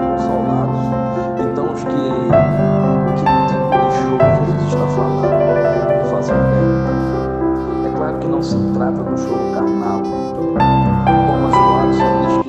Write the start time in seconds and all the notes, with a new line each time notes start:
Already playing: C2 A3 C4 F4 A4 C5 E5 F5 G5
0.19 A3
0.43 C3
0.68 A3
0.92 C4
1.16 F4
1.39 A4
1.62 F4
1.86 C4
2.11 A3
2.30 G1 E5
2.59 G3
2.83 C4
3.06 G4
3.26 C4 A5
3.52 C5
3.72 G4 G5
3.97 C4
4.20 G1 E5
4.47 F3
4.72 B3
4.97 G4
5.23 F4 D5
5.32 E5
5.40 D5
5.47 B4 E5
5.56 D5
5.65 E5
5.72 G4 D5
5.82 E5
5.90 D5
6.03 B3
6.28 C2 C5
6.58 E3
6.85 C4
7.13 G4
7.41 E4
7.68 G4
7.94 C4
8.23 E3
8.51 G2
8.79 E3
9.06 C4
9.32 G4
9.59 E4
9.85 G4
10.12 C4
10.38 E3
10.56 C2
10.60 A5
10.85 G2
11.07 E3 G5
11.33 C4
11.53 G4 B5
11.79 E4
12.00 C5 A5
12.24 E4